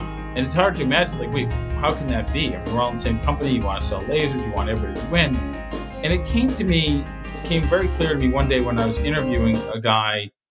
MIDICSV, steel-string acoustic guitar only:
0, 0, Header, 1, 2, 480
1, 0, Start_track
1, 0, Key_signature, -4, "minor"
1, 0, Tempo, 381922
1, 1904, Time_signature, 4, 2, 24, 8
1, 12215, End_track
2, 0, Start_track
2, 0, Title_t, "Steel-string acoustic guitar"
2, 0, Program_c, 0, 25
2, 0, Note_on_c, 0, 44, 59
2, 0, Note_on_c, 0, 51, 61
2, 0, Note_on_c, 0, 55, 69
2, 2, Note_on_c, 0, 60, 72
2, 5, Note_on_c, 0, 63, 68
2, 206, Note_off_c, 0, 63, 0
2, 212, Note_off_c, 0, 60, 0
2, 221, Note_on_c, 0, 63, 46
2, 222, Note_off_c, 0, 55, 0
2, 223, Note_off_c, 0, 51, 0
2, 225, Note_off_c, 0, 44, 0
2, 227, Note_on_c, 0, 60, 42
2, 237, Note_on_c, 0, 55, 37
2, 429, Note_off_c, 0, 55, 0
2, 434, Note_on_c, 0, 51, 53
2, 444, Note_on_c, 0, 55, 58
2, 449, Note_off_c, 0, 60, 0
2, 455, Note_off_c, 0, 63, 0
2, 464, Note_on_c, 0, 60, 53
2, 471, Note_on_c, 0, 63, 65
2, 669, Note_off_c, 0, 63, 0
2, 684, Note_off_c, 0, 60, 0
2, 684, Note_on_c, 0, 63, 54
2, 688, Note_off_c, 0, 51, 0
2, 693, Note_off_c, 0, 55, 0
2, 699, Note_on_c, 0, 60, 51
2, 717, Note_on_c, 0, 55, 45
2, 919, Note_off_c, 0, 55, 0
2, 919, Note_on_c, 0, 44, 78
2, 925, Note_off_c, 0, 60, 0
2, 927, Note_on_c, 0, 51, 84
2, 930, Note_off_c, 0, 63, 0
2, 934, Note_on_c, 0, 55, 90
2, 940, Note_on_c, 0, 60, 95
2, 945, Note_on_c, 0, 63, 89
2, 1142, Note_off_c, 0, 63, 0
2, 1157, Note_on_c, 0, 63, 56
2, 1162, Note_off_c, 0, 60, 0
2, 1171, Note_off_c, 0, 44, 0
2, 1175, Note_off_c, 0, 51, 0
2, 1175, Note_off_c, 0, 55, 0
2, 1177, Note_on_c, 0, 60, 44
2, 1190, Note_on_c, 0, 55, 44
2, 1399, Note_on_c, 0, 51, 48
2, 1403, Note_off_c, 0, 55, 0
2, 1405, Note_off_c, 0, 60, 0
2, 1410, Note_off_c, 0, 63, 0
2, 1418, Note_on_c, 0, 55, 53
2, 1420, Note_on_c, 0, 60, 54
2, 1435, Note_on_c, 0, 63, 48
2, 1647, Note_off_c, 0, 63, 0
2, 1652, Note_off_c, 0, 51, 0
2, 1657, Note_off_c, 0, 60, 0
2, 1661, Note_off_c, 0, 55, 0
2, 1662, Note_on_c, 0, 63, 47
2, 1672, Note_on_c, 0, 60, 41
2, 1691, Note_on_c, 0, 55, 37
2, 1903, Note_off_c, 0, 63, 0
2, 1905, Note_on_c, 0, 41, 62
2, 1908, Note_off_c, 0, 60, 0
2, 1910, Note_off_c, 0, 55, 0
2, 1912, Note_on_c, 0, 48, 69
2, 1915, Note_on_c, 0, 51, 69
2, 1929, Note_on_c, 0, 56, 60
2, 1929, Note_on_c, 0, 60, 69
2, 2116, Note_off_c, 0, 60, 0
2, 2131, Note_on_c, 0, 60, 40
2, 2138, Note_off_c, 0, 56, 0
2, 2141, Note_off_c, 0, 51, 0
2, 2145, Note_off_c, 0, 41, 0
2, 2148, Note_off_c, 0, 48, 0
2, 2153, Note_on_c, 0, 56, 40
2, 2156, Note_on_c, 0, 51, 37
2, 2370, Note_off_c, 0, 51, 0
2, 2377, Note_on_c, 0, 48, 57
2, 2378, Note_off_c, 0, 60, 0
2, 2381, Note_off_c, 0, 56, 0
2, 2385, Note_on_c, 0, 51, 54
2, 2396, Note_on_c, 0, 56, 55
2, 2402, Note_on_c, 0, 60, 55
2, 2611, Note_off_c, 0, 60, 0
2, 2621, Note_off_c, 0, 48, 0
2, 2624, Note_off_c, 0, 56, 0
2, 2625, Note_off_c, 0, 51, 0
2, 2626, Note_on_c, 0, 60, 46
2, 2639, Note_on_c, 0, 56, 45
2, 2651, Note_on_c, 0, 51, 40
2, 2863, Note_off_c, 0, 56, 0
2, 2866, Note_off_c, 0, 51, 0
2, 2866, Note_off_c, 0, 60, 0
2, 2869, Note_on_c, 0, 41, 71
2, 2875, Note_on_c, 0, 48, 72
2, 2878, Note_on_c, 0, 56, 73
2, 2881, Note_on_c, 0, 51, 82
2, 2891, Note_on_c, 0, 60, 82
2, 3076, Note_off_c, 0, 60, 0
2, 3091, Note_on_c, 0, 60, 49
2, 3095, Note_off_c, 0, 56, 0
2, 3101, Note_off_c, 0, 51, 0
2, 3107, Note_off_c, 0, 41, 0
2, 3110, Note_off_c, 0, 48, 0
2, 3110, Note_on_c, 0, 56, 46
2, 3116, Note_on_c, 0, 51, 37
2, 3338, Note_off_c, 0, 60, 0
2, 3340, Note_off_c, 0, 51, 0
2, 3345, Note_on_c, 0, 48, 48
2, 3348, Note_off_c, 0, 56, 0
2, 3355, Note_on_c, 0, 51, 54
2, 3362, Note_on_c, 0, 56, 51
2, 3372, Note_on_c, 0, 60, 56
2, 3560, Note_off_c, 0, 60, 0
2, 3574, Note_off_c, 0, 56, 0
2, 3575, Note_on_c, 0, 60, 50
2, 3586, Note_off_c, 0, 48, 0
2, 3589, Note_on_c, 0, 56, 41
2, 3591, Note_off_c, 0, 51, 0
2, 3606, Note_on_c, 0, 51, 36
2, 3821, Note_off_c, 0, 60, 0
2, 3822, Note_off_c, 0, 51, 0
2, 3823, Note_off_c, 0, 56, 0
2, 3826, Note_on_c, 0, 41, 65
2, 3826, Note_on_c, 0, 48, 66
2, 3835, Note_on_c, 0, 60, 67
2, 3837, Note_on_c, 0, 51, 69
2, 3838, Note_on_c, 0, 56, 69
2, 4032, Note_off_c, 0, 60, 0
2, 4047, Note_on_c, 0, 60, 50
2, 4048, Note_off_c, 0, 56, 0
2, 4063, Note_on_c, 0, 56, 40
2, 4064, Note_off_c, 0, 51, 0
2, 4066, Note_off_c, 0, 41, 0
2, 4067, Note_off_c, 0, 48, 0
2, 4079, Note_on_c, 0, 51, 38
2, 4297, Note_off_c, 0, 60, 0
2, 4299, Note_on_c, 0, 48, 59
2, 4304, Note_off_c, 0, 51, 0
2, 4305, Note_off_c, 0, 56, 0
2, 4319, Note_on_c, 0, 51, 57
2, 4324, Note_on_c, 0, 56, 57
2, 4327, Note_on_c, 0, 60, 65
2, 4524, Note_off_c, 0, 60, 0
2, 4535, Note_off_c, 0, 56, 0
2, 4539, Note_on_c, 0, 60, 58
2, 4543, Note_off_c, 0, 48, 0
2, 4550, Note_on_c, 0, 56, 47
2, 4553, Note_off_c, 0, 51, 0
2, 4572, Note_on_c, 0, 51, 45
2, 4777, Note_off_c, 0, 51, 0
2, 4783, Note_off_c, 0, 60, 0
2, 4787, Note_on_c, 0, 41, 87
2, 4789, Note_off_c, 0, 56, 0
2, 4793, Note_on_c, 0, 48, 83
2, 4793, Note_on_c, 0, 51, 91
2, 4807, Note_on_c, 0, 56, 96
2, 4807, Note_on_c, 0, 60, 89
2, 4999, Note_off_c, 0, 60, 0
2, 5014, Note_on_c, 0, 60, 52
2, 5016, Note_off_c, 0, 56, 0
2, 5027, Note_off_c, 0, 41, 0
2, 5030, Note_off_c, 0, 48, 0
2, 5030, Note_off_c, 0, 51, 0
2, 5031, Note_on_c, 0, 56, 49
2, 5046, Note_on_c, 0, 51, 45
2, 5258, Note_on_c, 0, 48, 50
2, 5260, Note_off_c, 0, 56, 0
2, 5261, Note_off_c, 0, 51, 0
2, 5261, Note_off_c, 0, 60, 0
2, 5275, Note_on_c, 0, 56, 53
2, 5276, Note_on_c, 0, 51, 50
2, 5286, Note_on_c, 0, 60, 57
2, 5494, Note_off_c, 0, 60, 0
2, 5503, Note_off_c, 0, 48, 0
2, 5508, Note_off_c, 0, 56, 0
2, 5509, Note_on_c, 0, 60, 47
2, 5512, Note_off_c, 0, 51, 0
2, 5523, Note_on_c, 0, 56, 47
2, 5529, Note_on_c, 0, 51, 40
2, 5745, Note_off_c, 0, 56, 0
2, 5746, Note_on_c, 0, 49, 65
2, 5749, Note_off_c, 0, 60, 0
2, 5750, Note_off_c, 0, 51, 0
2, 5755, Note_on_c, 0, 53, 71
2, 5760, Note_on_c, 0, 56, 67
2, 5763, Note_on_c, 0, 60, 77
2, 5963, Note_off_c, 0, 60, 0
2, 5974, Note_off_c, 0, 56, 0
2, 5978, Note_on_c, 0, 60, 49
2, 5985, Note_off_c, 0, 53, 0
2, 5987, Note_off_c, 0, 49, 0
2, 5989, Note_on_c, 0, 56, 45
2, 6000, Note_on_c, 0, 53, 42
2, 6219, Note_off_c, 0, 53, 0
2, 6224, Note_off_c, 0, 60, 0
2, 6227, Note_on_c, 0, 49, 56
2, 6229, Note_off_c, 0, 56, 0
2, 6234, Note_on_c, 0, 53, 62
2, 6243, Note_on_c, 0, 56, 60
2, 6251, Note_on_c, 0, 60, 68
2, 6445, Note_off_c, 0, 60, 0
2, 6460, Note_off_c, 0, 56, 0
2, 6460, Note_on_c, 0, 60, 47
2, 6468, Note_off_c, 0, 49, 0
2, 6472, Note_off_c, 0, 53, 0
2, 6475, Note_on_c, 0, 56, 42
2, 6485, Note_on_c, 0, 53, 39
2, 6694, Note_off_c, 0, 53, 0
2, 6705, Note_off_c, 0, 60, 0
2, 6706, Note_off_c, 0, 56, 0
2, 6706, Note_on_c, 0, 49, 72
2, 6710, Note_on_c, 0, 53, 82
2, 6721, Note_on_c, 0, 56, 77
2, 6724, Note_on_c, 0, 60, 83
2, 6927, Note_off_c, 0, 60, 0
2, 6937, Note_off_c, 0, 56, 0
2, 6942, Note_on_c, 0, 60, 47
2, 6948, Note_off_c, 0, 49, 0
2, 6950, Note_off_c, 0, 53, 0
2, 6952, Note_on_c, 0, 56, 40
2, 6974, Note_on_c, 0, 53, 40
2, 7173, Note_on_c, 0, 49, 53
2, 7174, Note_off_c, 0, 53, 0
2, 7178, Note_off_c, 0, 56, 0
2, 7186, Note_off_c, 0, 60, 0
2, 7190, Note_on_c, 0, 53, 58
2, 7193, Note_on_c, 0, 56, 48
2, 7201, Note_on_c, 0, 60, 60
2, 7415, Note_off_c, 0, 60, 0
2, 7422, Note_off_c, 0, 49, 0
2, 7429, Note_off_c, 0, 56, 0
2, 7430, Note_off_c, 0, 53, 0
2, 7430, Note_on_c, 0, 60, 49
2, 7444, Note_on_c, 0, 56, 42
2, 7457, Note_on_c, 0, 53, 38
2, 7671, Note_off_c, 0, 60, 0
2, 7674, Note_on_c, 0, 44, 57
2, 7677, Note_off_c, 0, 56, 0
2, 7681, Note_off_c, 0, 53, 0
2, 7682, Note_on_c, 0, 51, 58
2, 7686, Note_on_c, 0, 55, 67
2, 7689, Note_on_c, 0, 60, 71
2, 7695, Note_on_c, 0, 63, 80
2, 7895, Note_off_c, 0, 63, 0
2, 7907, Note_off_c, 0, 60, 0
2, 7910, Note_on_c, 0, 63, 46
2, 7912, Note_off_c, 0, 44, 0
2, 7916, Note_off_c, 0, 51, 0
2, 7918, Note_off_c, 0, 55, 0
2, 7922, Note_on_c, 0, 60, 45
2, 7938, Note_on_c, 0, 55, 38
2, 8142, Note_off_c, 0, 55, 0
2, 8147, Note_off_c, 0, 60, 0
2, 8148, Note_on_c, 0, 51, 62
2, 8150, Note_off_c, 0, 63, 0
2, 8157, Note_on_c, 0, 55, 69
2, 8162, Note_on_c, 0, 60, 62
2, 8168, Note_on_c, 0, 63, 66
2, 8367, Note_off_c, 0, 63, 0
2, 8382, Note_on_c, 0, 63, 57
2, 8384, Note_off_c, 0, 60, 0
2, 8389, Note_off_c, 0, 51, 0
2, 8394, Note_off_c, 0, 55, 0
2, 8399, Note_on_c, 0, 60, 44
2, 8413, Note_on_c, 0, 55, 45
2, 8626, Note_off_c, 0, 63, 0
2, 8635, Note_off_c, 0, 60, 0
2, 8636, Note_off_c, 0, 55, 0
2, 8637, Note_on_c, 0, 44, 75
2, 8641, Note_on_c, 0, 51, 89
2, 8649, Note_on_c, 0, 60, 84
2, 8651, Note_on_c, 0, 55, 89
2, 8659, Note_on_c, 0, 63, 86
2, 8852, Note_off_c, 0, 63, 0
2, 8866, Note_off_c, 0, 60, 0
2, 8867, Note_on_c, 0, 63, 45
2, 8874, Note_off_c, 0, 44, 0
2, 8876, Note_off_c, 0, 51, 0
2, 8881, Note_off_c, 0, 55, 0
2, 8881, Note_on_c, 0, 60, 51
2, 8895, Note_on_c, 0, 55, 40
2, 9089, Note_off_c, 0, 55, 0
2, 9090, Note_on_c, 0, 51, 54
2, 9097, Note_off_c, 0, 60, 0
2, 9102, Note_off_c, 0, 63, 0
2, 9104, Note_on_c, 0, 55, 62
2, 9112, Note_on_c, 0, 60, 63
2, 9117, Note_on_c, 0, 63, 62
2, 9311, Note_off_c, 0, 63, 0
2, 9326, Note_on_c, 0, 63, 52
2, 9327, Note_off_c, 0, 60, 0
2, 9340, Note_off_c, 0, 51, 0
2, 9342, Note_on_c, 0, 60, 45
2, 9343, Note_off_c, 0, 55, 0
2, 9358, Note_on_c, 0, 55, 40
2, 9578, Note_off_c, 0, 63, 0
2, 9586, Note_off_c, 0, 55, 0
2, 9586, Note_off_c, 0, 60, 0
2, 9591, Note_on_c, 0, 48, 72
2, 9601, Note_on_c, 0, 55, 76
2, 9606, Note_on_c, 0, 63, 79
2, 9607, Note_on_c, 0, 60, 87
2, 9802, Note_off_c, 0, 63, 0
2, 9816, Note_off_c, 0, 60, 0
2, 9817, Note_on_c, 0, 63, 49
2, 9829, Note_off_c, 0, 55, 0
2, 9831, Note_off_c, 0, 48, 0
2, 9832, Note_on_c, 0, 60, 42
2, 9844, Note_on_c, 0, 55, 40
2, 10060, Note_off_c, 0, 55, 0
2, 10063, Note_off_c, 0, 63, 0
2, 10067, Note_off_c, 0, 60, 0
2, 10068, Note_on_c, 0, 48, 57
2, 10075, Note_on_c, 0, 55, 53
2, 10082, Note_on_c, 0, 60, 64
2, 10095, Note_on_c, 0, 63, 65
2, 10289, Note_off_c, 0, 63, 0
2, 10301, Note_off_c, 0, 60, 0
2, 10304, Note_on_c, 0, 63, 47
2, 10309, Note_off_c, 0, 48, 0
2, 10312, Note_off_c, 0, 55, 0
2, 10316, Note_on_c, 0, 60, 47
2, 10331, Note_on_c, 0, 55, 42
2, 10540, Note_off_c, 0, 60, 0
2, 10543, Note_off_c, 0, 55, 0
2, 10543, Note_on_c, 0, 48, 73
2, 10546, Note_off_c, 0, 63, 0
2, 10555, Note_on_c, 0, 60, 82
2, 10558, Note_on_c, 0, 55, 74
2, 10561, Note_on_c, 0, 63, 79
2, 10773, Note_off_c, 0, 63, 0
2, 10786, Note_off_c, 0, 48, 0
2, 10787, Note_off_c, 0, 60, 0
2, 10788, Note_on_c, 0, 63, 51
2, 10793, Note_off_c, 0, 55, 0
2, 10802, Note_on_c, 0, 60, 46
2, 10819, Note_on_c, 0, 55, 40
2, 11028, Note_off_c, 0, 63, 0
2, 11035, Note_off_c, 0, 60, 0
2, 11035, Note_on_c, 0, 48, 51
2, 11040, Note_off_c, 0, 55, 0
2, 11053, Note_on_c, 0, 60, 59
2, 11055, Note_on_c, 0, 55, 53
2, 11070, Note_on_c, 0, 63, 59
2, 11254, Note_off_c, 0, 63, 0
2, 11259, Note_on_c, 0, 62, 46
2, 11270, Note_off_c, 0, 60, 0
2, 11271, Note_off_c, 0, 48, 0
2, 11275, Note_on_c, 0, 58, 49
2, 11278, Note_off_c, 0, 55, 0
2, 11293, Note_on_c, 0, 55, 40
2, 11503, Note_off_c, 0, 62, 0
2, 11510, Note_off_c, 0, 55, 0
2, 11511, Note_off_c, 0, 58, 0
2, 11517, Note_on_c, 0, 43, 67
2, 11518, Note_on_c, 0, 50, 72
2, 11525, Note_on_c, 0, 55, 75
2, 11532, Note_on_c, 0, 58, 77
2, 11535, Note_on_c, 0, 62, 72
2, 11726, Note_off_c, 0, 62, 0
2, 11741, Note_on_c, 0, 62, 49
2, 11750, Note_off_c, 0, 58, 0
2, 11752, Note_off_c, 0, 43, 0
2, 11752, Note_off_c, 0, 50, 0
2, 11756, Note_off_c, 0, 55, 0
2, 11765, Note_on_c, 0, 58, 48
2, 11773, Note_on_c, 0, 55, 41
2, 11980, Note_off_c, 0, 55, 0
2, 11982, Note_on_c, 0, 50, 59
2, 11983, Note_off_c, 0, 62, 0
2, 11992, Note_off_c, 0, 58, 0
2, 11996, Note_on_c, 0, 55, 61
2, 12007, Note_on_c, 0, 58, 62
2, 12017, Note_on_c, 0, 62, 70
2, 12194, Note_off_c, 0, 62, 0
2, 12211, Note_off_c, 0, 58, 0
2, 12215, Note_off_c, 0, 50, 0
2, 12215, Note_off_c, 0, 55, 0
2, 12215, End_track
0, 0, End_of_file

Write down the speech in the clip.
And it's hard to imagine. It's like, wait, how can that be? I mean, we're all in the same company. You want to sell lasers, you want everybody to win. And it came to me, came very clear to me one day when I was interviewing a guy